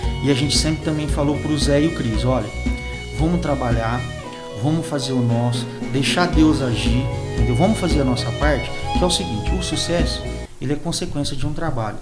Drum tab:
CC |----------------|----------------|----------------|x---------------|
HH |x-o-x-o-x-o-x-o-|x-o-x-o-x-o-x-o-|----------------|--o-x-o-x-o-x-o-|
SD |----o-------o---|----o-------o---|--------o-o-oooo|----o-------o---|
BD |o---o---o---o---|o---o---o---o---|----------------|o---o---o---o---|

CC |----------------|
HH |x-o-x-o-x-o-x-o-|
SD |----o-------o---|
BD |o---o---o---o---|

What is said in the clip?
E a gente sempre também falou para o Zé e o Cris, olha, vamos trabalhar, vamos fazer o nosso, deixar Deus agir, entendeu? Vamos fazer a nossa parte, que é o seguinte, o sucesso, ele é consequência de um trabalho.